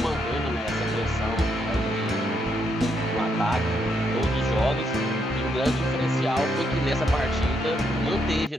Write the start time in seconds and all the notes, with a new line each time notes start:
Already playing: D1 A2 D3 A3 F4
0.15 D3 A3 F4
0.31 D2 A2 D3 A3 F4
0.49 D3 A3 F4, muted overdriven electric guitar stroke
0.67 A1 D2 A2 D3 A3 F4, crash
0.86 snare
1.03 D1 A2 D3 A3 F4
1.21 D3 A3 F4
1.38 A1 A2 E3 A3 C4 E4 A4, kick, crash
1.74 A3 C4 E4 A4, kick
1.91 A3 C4 E4 A4
2.09 G2 A2 E3 A3 C4 E4 A4, crash
2.27 A3 C4 E4 A4
2.45 A1 A3 C4 E4 A4
2.62 A3 C4 E4 A4, muted overdriven electric guitar stroke
2.80 A1, snare, crash
2.97 A3 C4 E4 A4
3.16 A2 A3 C4 E4 A4
3.33 A3 C4 E4 A4, muted overdriven electric guitar stroke
3.51 E2 A2 E3 A3 C4 E4 A4, crash
3.86 A1 A3 C4 E4
3.90 A4
4.05 A3 C4 E4 A4
4.22 C2 C3 G3 C4 E4 G4 C5, kick, crash
4.57 C4 E4 G4 C5, kick
4.76 C4 E4 G4 C5
4.94 A2 C3 G3 C4 E4 G4 C5, crash
5.12 C4 E4 G4 C5
5.30 C2 C4 E4 G4 C5
5.47 C4 E4 G4 C5, muted overdriven electric guitar stroke
5.65 C2, snare, crash
5.83 C4 E4 G4 C5
6.01 C3 C4 E4 G4 C5
6.19 C4 E4 G4 C5, muted overdriven electric guitar stroke
6.36 G2 C3 G3 C4 E4 G4 C5, crash
6.55 snare
6.72 C2 C4 E4 G4 C5
6.89 C4 E4 G4 C5
7.07 D1 D2 A2 D3 A3 F4, kick, crash
7.43 A2 D3 A3 F4, kick
7.60 D3 A3 F4
7.78 C2 D2 A2 D3 A3 F4, crash
7.95 D3 A3 F4
8.13 D1 A2 D3 A3 F4
8.31 D3 A3 F4, muted overdriven electric guitar stroke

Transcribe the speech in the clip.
mantendo né, essa pressão ali no ataque em todos os jogos. E o grande diferencial foi que nessa partida manteve